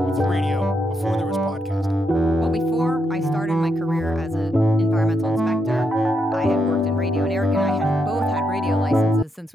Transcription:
Already playing: bass clarinet F#2, fm electric piano B2 D4 F#4 B4 E5 F#5 G5 A5 B5
0.18 fm electric piano G2 D4 A4 B4 G5, bass clarinet G2
0.60 bass clarinet G3
1.01 bass clarinet A2
1.28 bass clarinet G3
1.69 bass clarinet G2
1.82 bass clarinet G2
2.08 bass clarinet E2, fm electric piano E3 E4 F#4 B4 F#5
2.78 bass clarinet E3
3.19 bass clarinet D3
3.46 bass clarinet E3
3.87 bass clarinet E3
4.00 bass clarinet E2
4.28 bass clarinet G2
4.53 fm electric piano A2 C#4 E4 A4 E5, bass clarinet A2
4.96 bass clarinet A2
5.23 bass clarinet A2
5.37 bass clarinet A3
5.64 bass clarinet B2
5.78 fm electric piano F#5 A5
5.91 bass clarinet A2, fm electric piano G5 B5
6.05 fm electric piano F#5 A5
6.18 fm electric piano F#5
6.32 fm electric piano C#5 E5
6.44 fm electric piano G2 B3 D4 G4 D5, bass clarinet G2
7.15 bass clarinet G2
7.42 bass clarinet G2
7.55 bass clarinet G3, fm electric piano E5
7.68 fm electric piano F#5
7.82 bass clarinet D3, fm electric piano G5
8.10 bass clarinet G2
8.22 fm electric piano A5
8.37 fm electric piano B5
8.65 bass clarinet G2
8.91 bass clarinet A2, fm electric piano A2 C#4 E4 A4 E5

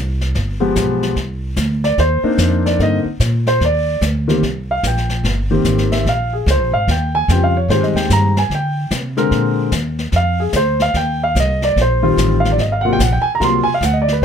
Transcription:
Already playing: upright bass C2
0.21 snare
0.35 upright bass G1, brush sweep, kick, snare
0.60 grand piano F3 G#3 B3 G4
0.76 upright bass B1, kick, snare, hi-hat pedal
1.03 snare
1.16 upright bass C2, brush sweep, kick, snare
1.56 upright bass D2, kick, snare, hi-hat pedal
1.84 grand piano D5, snare
1.98 upright bass D#2, grand piano C5, brush sweep, kick, snare
2.23 grand piano A#3 C4 D4 D#4, muted upright bass stroke
2.38 upright bass F2, kick, snare, hi-hat pedal
2.66 grand piano D5, snare
2.79 upright bass G2, grand piano D3 A#3 C4 D#4 D#5, brush sweep, kick, snare
3.05 muted upright bass stroke
3.20 upright bass A#2, kick, snare, hi-hat pedal
3.47 grand piano C5, snare
3.60 upright bass D#2, brush sweep, kick, snare
3.65 grand piano D5
4.01 upright bass D2, kick, snare, hi-hat pedal
4.28 grand piano D#3 A#3 C4 G4, snare
4.43 upright bass C2, brush sweep, kick, snare
4.71 grand piano F5
4.83 upright bass A#1, grand piano G5, kick, snare, hi-hat pedal
4.97 snare
5.09 snare
5.24 upright bass G1, brush sweep, kick, snare
5.51 grand piano D#3 A#3 C4 G4
5.64 upright bass G#1, kick, snare, hi-hat pedal
5.78 snare
5.92 grand piano E5, snare
6.05 upright bass A#1, grand piano F5, brush sweep, kick, snare
6.33 grand piano G#4
6.46 upright bass C#2, kick, snare, hi-hat pedal
6.50 grand piano C5
6.59 upright bass A#1
6.72 upright bass G#1, grand piano F5
6.88 upright bass D#2, grand piano G5, brush sweep, kick, snare
7.15 grand piano G#5
7.28 upright bass F2, grand piano C#3 G3 C4 F4 G5, kick, snare, hi-hat pedal
7.44 grand piano F5
7.57 grand piano C#5
7.68 upright bass G#2, grand piano D#3 G#3 C4 G4 C5, brush sweep, kick, snare
7.80 upright bass G2, grand piano D#5, snare
7.95 upright bass D#2, grand piano G5, snare
8.10 upright bass G2, grand piano A#5, kick, snare, hi-hat pedal
8.37 grand piano G#5, snare
8.50 upright bass D3, brush sweep, kick, snare
8.55 grand piano G5
8.91 upright bass C3, kick, snare, hi-hat pedal
9.17 grand piano D3 G#3 C4 A#4, snare
9.31 upright bass A#2, brush sweep, kick, snare
9.72 upright bass D#2, kick, snare, hi-hat pedal
9.99 snare
10.12 upright bass F2, brush sweep, kick, snare
10.16 grand piano F5
10.40 grand piano G#4
10.53 upright bass D2, grand piano C5, kick, snare, hi-hat pedal
10.80 grand piano F5, snare
10.94 upright bass D#2, grand piano G5, brush sweep, kick, snare
11.24 grand piano F5
11.35 upright bass C2, kick, snare, hi-hat pedal
11.40 grand piano D#5
11.62 grand piano D5, snare
11.76 upright bass A#1, brush sweep, kick, snare
11.81 grand piano C5
12.02 grand piano D#3 G3 C4 F4
12.17 upright bass A1, kick, snare, hi-hat pedal
12.40 grand piano F5
12.45 snare
12.52 grand piano D5
12.58 upright bass G#1, grand piano D#5, brush sweep, kick, snare
12.72 grand piano F5
12.81 grand piano C3 F#3 A#3 F#5
12.85 grand piano F4
12.93 grand piano G5
12.99 upright bass A#1, grand piano F#5, kick, snare, hi-hat pedal
13.12 grand piano G5
13.22 grand piano G#5, muted upright bass stroke
13.35 grand piano A#5
13.40 upright bass C2, grand piano C3 F#3 A#3 F4, brush sweep, kick, snare
13.44 grand piano C6
13.64 grand piano G#5, muted upright bass stroke
13.74 grand piano F5
13.81 upright bass D2, grand piano F#5, kick, snare, hi-hat pedal
13.93 grand piano D#5
14.02 grand piano D5
14.08 snare
14.13 grand piano B4

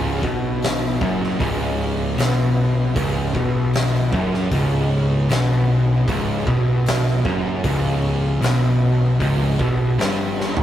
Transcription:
Already playing: picked electric bass C#1, distorted electric guitar C#2
0.23 picked electric bass B1, distorted electric guitar B2, kick
0.62 snare, open hi-hat
1.00 picked electric bass F#1, distorted electric guitar F#2, kick
1.24 snare
1.39 picked electric bass C#1, distorted electric guitar C#2, kick, open hi-hat
2.16 picked electric bass B1, distorted electric guitar B2, open hi-hat
2.21 snare
2.95 picked electric bass C#1, distorted electric guitar C#2, kick, open hi-hat
3.33 picked electric bass B1, distorted electric guitar B2, kick
3.73 snare, open hi-hat
3.95 snare
4.12 picked electric bass F#1, distorted electric guitar F#2, kick
4.34 snare
4.50 picked electric bass C#1, distorted electric guitar C#2, kick, open hi-hat
5.28 picked electric bass B1, distorted electric guitar B2, snare, open hi-hat
6.06 picked electric bass C#1, distorted electric guitar C#2, kick, open hi-hat
6.45 picked electric bass B1, distorted electric guitar B2, kick
6.86 snare, open hi-hat
7.08 snare
7.24 picked electric bass F#1, distorted electric guitar F#2, kick
7.63 picked electric bass C#1, distorted electric guitar C#2, kick, open hi-hat
8.41 picked electric bass B1, distorted electric guitar B2, snare, open hi-hat
9.20 picked electric bass C#1, distorted electric guitar C#2, kick, open hi-hat
9.59 picked electric bass B1, distorted electric guitar B2, kick
9.98 picked electric bass G1, distorted electric guitar G2, snare, open hi-hat
10.40 snare
10.57 floor tom

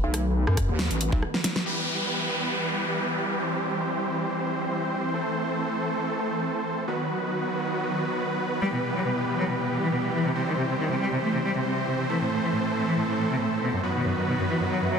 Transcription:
Already playing: supersaw synth D#3 A3 B3 F#4 B4
0.04 wobble bass B1
0.14 cross-stick, closed hi-hat
0.47 wobble bass F#2, cross-stick
0.57 kick, cross-stick, closed hi-hat
0.69 wobble bass D#2
0.79 snare
0.91 wobble bass A1, closed hi-hat
1.01 closed hi-hat
1.12 wobble bass B1, kick
1.22 cross-stick
1.34 snare
1.44 snare, closed hi-hat
1.56 snare
1.66 supersaw synth E3 G3 B3 G4 B4, crash, downlifter
3.40 supersaw synth C4 C5
5.14 supersaw synth A3 A4
6.88 supersaw synth D#3 F#3 B3 F#4 B4
8.62 supersaw synth E3 G3 G4, cello G3
8.73 cello B2
8.83 cello B2
8.95 cello F#3
9.05 cello B2
9.17 cello B2
9.27 cello B2
9.38 cello F#3
9.49 cello B2
9.60 cello B2
9.70 cello B2
9.82 cello E3
9.92 cello B2
10.04 cello B2
10.14 cello E3
10.26 cello C3
10.36 cello C3, supersaw synth C4 C5
10.47 cello D#3
10.57 cello C3
10.69 cello C3
10.79 cello D#3
10.91 cello C3
11.01 cello G3
11.12 cello C3
11.23 cello A3
11.34 cello C3
11.44 cello G3
11.56 cello C3
11.66 cello C3
11.88 cello C3
11.99 cello C3
12.09 cello E3, supersaw synth E3 A3 A4
12.21 cello A2
12.31 cello A2
12.43 cello E3
12.53 cello A2
12.65 cello A2
12.75 cello A2
12.86 cello E3
12.97 cello A2
13.08 cello A2
13.18 cello A2
13.30 cello C3
13.40 cello A2
13.52 cello A2
13.62 cello B2
13.73 cello F#2
13.83 cello F#2, supersaw synth D#3 F#3 B3 F#4 B4
13.95 cello B2
14.05 cello F#2
14.17 cello F#2
14.27 cello B2
14.39 cello F#2
14.49 cello E3
14.60 cello F#2
14.70 cello F#3, swell
14.82 cello F#2
14.92 cello F#3

